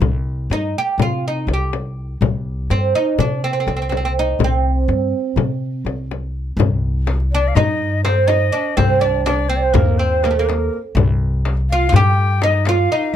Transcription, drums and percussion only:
0.02 frame drum medium
0.51 frame drum medium
0.99 frame drum medium
1.48 frame drum medium
1.73 frame drum medium
2.22 frame drum loud
2.70 frame drum medium
3.19 frame drum medium
3.68 frame drum medium
3.92 frame drum medium
4.40 frame drum medium
4.89 frame drum medium
5.37 frame drum medium
5.86 frame drum medium
6.11 frame drum medium
6.59 darbuka dum medium
6.59 frame drum medium
7.07 darbuka tek medium
7.07 frame drum medium
7.20 darbuka ka soft
7.32 darbuka ka soft
7.56 darbuka dum medium
7.56 frame drum medium
8.05 darbuka tek medium
8.05 frame drum medium
8.29 frame drum medium
8.55 darbuka ka soft
8.78 frame drum medium
8.78 darbuka dum medium
9.26 darbuka tek medium
9.26 frame drum medium
9.38 darbuka ka soft
9.52 darbuka ka soft
9.75 frame drum medium
9.75 darbuka dum medium
10.24 darbuka tek medium
10.24 frame drum medium
10.49 darbuka tek medium
10.49 frame drum medium
10.73 darbuka ka soft
10.97 frame drum loud
10.97 darbuka dum medium
11.45 darbuka tek medium
11.45 frame drum medium
11.57 darbuka ka soft
11.70 darbuka ka soft
11.92 darbuka dum medium
11.92 frame drum medium
12.42 darbuka tek medium
12.42 frame drum medium
12.66 darbuka tek medium
12.66 frame drum medium
12.91 darbuka ka soft

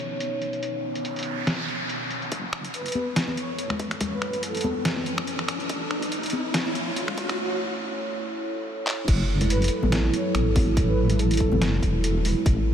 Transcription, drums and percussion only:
0.20 closed hi-hat medium
0.42 closed hi-hat soft
0.53 closed hi-hat soft
0.63 closed hi-hat medium
0.95 closed hi-hat soft
1.05 closed hi-hat medium
1.16 closed hi-hat soft
1.19 closed hi-hat medium
1.23 closed hi-hat medium
1.47 snare loud
1.47 closed hi-hat medium
1.68 closed hi-hat soft
1.90 closed hi-hat medium
2.11 closed hi-hat soft
2.22 closed hi-hat soft
2.32 kick loud
2.32 closed hi-hat medium
2.53 finger snap medium
2.65 closed hi-hat soft
2.74 closed hi-hat medium
2.86 closed hi-hat soft
2.88 closed hi-hat medium
2.92 closed hi-hat medium
2.92 high conga medium
3.16 snare loud
3.16 closed hi-hat medium
3.28 high conga medium
3.37 closed hi-hat medium
3.58 closed hi-hat medium
3.70 finger snap medium
3.70 low conga medium
3.79 kick loud
3.79 closed hi-hat medium
3.91 finger snap soft
3.91 closed hi-hat soft
4.01 kick loud
4.01 closed hi-hat medium
4.01 low conga medium
4.22 finger snap medium
4.33 closed hi-hat medium
4.43 closed hi-hat medium
4.55 closed hi-hat soft
4.57 closed hi-hat medium
4.61 closed hi-hat medium
4.61 high conga medium
4.61 low conga medium
4.85 snare loud
4.85 closed hi-hat medium
4.97 high conga medium
5.06 closed hi-hat medium
5.18 finger snap medium
5.27 closed hi-hat medium
5.39 finger snap medium
5.48 finger snap medium
5.48 closed hi-hat medium
5.60 closed hi-hat soft
5.69 kick loud
5.69 closed hi-hat medium
5.91 finger snap medium
6.02 closed hi-hat medium
6.12 closed hi-hat medium
6.23 closed hi-hat medium
6.26 closed hi-hat medium
6.30 closed hi-hat medium
6.30 high conga loud
6.54 snare loud
6.54 closed hi-hat medium
6.66 high conga medium
6.75 closed hi-hat medium
6.96 closed hi-hat medium
7.08 finger snap medium
7.08 low conga medium
7.18 kick loud
7.18 closed hi-hat medium
7.29 finger snap medium
7.29 closed hi-hat soft
8.87 clap medium
9.08 kick loud
9.08 closed hi-hat medium
9.08 crash loud
9.41 closed hi-hat medium
9.41 low conga medium
9.50 closed hi-hat medium
9.62 closed hi-hat soft
9.64 closed hi-hat medium
9.68 closed hi-hat medium
9.83 high conga medium
9.83 low conga loud
9.92 snare loud
9.92 closed hi-hat medium
10.14 closed hi-hat medium
10.35 finger snap medium
10.35 closed hi-hat medium
10.35 high conga medium
10.56 kick loud
10.56 open hi-hat loud
10.56 high conga medium
10.56 low conga medium
10.77 kick loud
10.77 closed hi-hat medium
11.10 closed hi-hat medium
11.10 low conga medium
11.19 closed hi-hat medium
11.31 closed hi-hat medium
11.34 closed hi-hat medium
11.37 kick medium
11.37 closed hi-hat medium
11.52 high conga loud
11.52 low conga medium
11.62 snare loud
11.62 closed hi-hat medium
11.83 kick medium
11.83 closed hi-hat medium
12.04 closed hi-hat medium
12.25 open hi-hat medium
12.25 low conga medium
12.46 kick loud
12.46 closed hi-hat medium

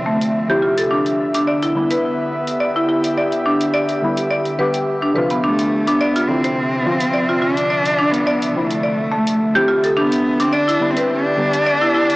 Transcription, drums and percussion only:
0.21 open hi-hat medium
0.78 open hi-hat medium
1.06 open hi-hat soft
1.34 open hi-hat soft
1.62 open hi-hat soft
1.91 open hi-hat soft
2.47 open hi-hat medium
3.04 open hi-hat soft
3.32 open hi-hat soft
3.61 open hi-hat soft
3.89 open hi-hat soft
4.17 open hi-hat soft
4.45 open hi-hat soft
4.74 open hi-hat soft
5.30 open hi-hat soft
5.59 open hi-hat soft
5.87 open hi-hat soft
6.16 open hi-hat soft
6.44 open hi-hat soft
7.00 open hi-hat soft
7.57 open hi-hat soft
7.85 open hi-hat soft
8.14 open hi-hat soft
8.42 open hi-hat soft
8.71 open hi-hat soft
9.27 open hi-hat soft
9.84 open hi-hat soft
10.12 open hi-hat soft
10.40 open hi-hat medium
10.69 open hi-hat soft
10.97 open hi-hat soft
11.53 open hi-hat medium
12.10 open hi-hat medium

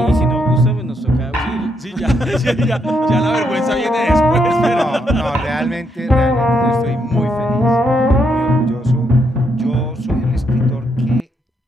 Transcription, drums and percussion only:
0.08 taiko loud
0.08 taiko high medium
0.21 taiko low-mid medium
0.21 taiko mid medium
0.46 taiko low-mid medium
0.46 taiko mid medium
0.46 taiko high medium
0.58 taiko low-mid medium
0.58 taiko mid medium
0.58 taiko high medium
0.84 taiko high soft
0.97 taiko high medium
1.08 taiko medium
1.08 taiko low-mid medium
1.08 taiko mid medium
1.08 taiko high medium
1.33 taiko rim medium
1.33 taiko medium
1.46 taiko high medium
1.59 taiko high medium
1.97 taiko high medium
2.08 taiko medium
2.08 taiko low-mid medium
2.08 taiko high medium
2.21 taiko low-mid medium
2.34 taiko low-mid medium
2.46 taiko high medium
2.59 taiko low-mid medium
2.59 taiko high medium
2.84 taiko high soft
3.09 taiko low-mid loud
3.09 taiko high medium
3.34 taiko rim medium
3.46 taiko high medium
3.59 taiko high medium
3.98 taiko high medium
4.09 taiko medium
4.09 taiko mid medium
4.09 taiko high medium
4.23 taiko mid medium
4.34 taiko mid medium
4.48 taiko high medium
4.59 taiko mid medium
4.59 taiko high medium
4.86 taiko high soft
4.97 taiko high medium
5.09 taiko medium
5.09 taiko mid loud
5.09 taiko high medium
5.35 taiko rim medium
5.35 taiko medium
5.49 taiko high medium
5.60 taiko high medium
5.98 taiko high medium
6.10 taiko loud
6.10 taiko low-mid loud
6.10 taiko high medium
6.35 taiko low-mid medium
6.48 taiko low-mid medium
6.48 taiko high medium
6.62 taiko low-mid medium
6.62 taiko high medium
6.75 taiko low-mid medium
6.86 taiko low-mid loud
6.86 taiko high soft
6.99 taiko high medium
7.11 taiko low-mid medium
7.11 taiko high medium
7.36 taiko low-mid medium
7.49 taiko low-mid medium
7.49 taiko high medium
7.61 taiko low-mid medium
7.61 taiko high medium
7.86 taiko low-mid loud
7.99 taiko high medium
8.10 taiko loud
8.10 taiko low-mid loud
8.10 taiko mid medium
8.10 taiko high medium
8.48 taiko low-mid loud
8.48 taiko mid loud
8.48 taiko high medium
8.61 taiko high medium
8.85 taiko low-mid medium
8.85 taiko mid medium
8.85 taiko high medium
8.98 taiko high medium
9.09 taiko medium
9.09 taiko low-mid loud
9.09 taiko mid medium
9.09 taiko high medium
9.35 taiko low-mid medium
9.35 taiko mid medium
9.48 taiko high medium
9.60 taiko high medium
9.73 taiko low-mid medium
9.73 taiko mid loud
9.98 taiko high soft
10.10 taiko medium
10.10 taiko high medium
10.23 taiko low-mid medium
10.35 taiko medium
10.48 taiko low-mid loud
10.48 taiko high medium
10.60 taiko low-mid loud
10.60 taiko high medium
10.84 taiko low-mid medium
10.97 taiko low-mid medium
10.97 taiko high medium
11.09 taiko low-mid medium
11.09 taiko high medium

